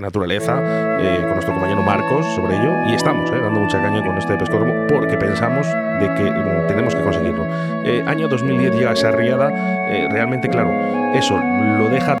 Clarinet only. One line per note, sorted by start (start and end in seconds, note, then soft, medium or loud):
0.39 0.69 E3 soft
0.67 0.97 A3 soft
0.95 1.24 C#4 soft
1.22 1.52 E4 soft
1.50 1.77 C#4 soft
1.76 2.02 A3 soft
2.00 2.26 E3 soft
2.25 2.49 A3 soft
2.50 2.77 G#3 soft
2.75 3.02 B3 soft
3.01 3.28 D4 soft
3.27 3.53 E4 soft
3.52 3.77 D4 soft
3.75 4.01 B3 soft
4.00 4.25 G#3 soft
4.23 4.48 B3 soft
4.48 4.74 E3 soft
4.73 4.99 A3 soft
4.98 5.25 C#4 soft
5.23 5.50 A3 soft
5.48 5.73 E3 soft
5.72 5.99 A3 soft
5.97 6.23 C#4 soft
6.22 6.46 A3 soft
6.46 6.73 E3 soft
6.72 6.96 A3 soft
6.95 7.21 C#4 soft
7.20 7.46 A3 soft
7.44 7.71 E3 soft
7.69 7.95 A3 soft
7.94 8.20 C#4 soft
8.19 8.44 A3 soft
8.45 8.72 F#3 soft
8.71 8.98 A3 soft
8.97 9.26 C#4 soft
9.25 9.51 A3 soft
9.50 9.77 F#3 soft
9.76 10.01 A3 soft
9.99 10.24 C#4 soft
10.23 10.46 A3 soft
10.47 10.72 F3 soft
10.70 10.95 G#3 soft
10.94 11.21 B3 soft
11.19 11.45 C#4 soft
11.43 11.68 B3 soft
11.67 11.93 G#3 soft
11.91 12.17 F3 soft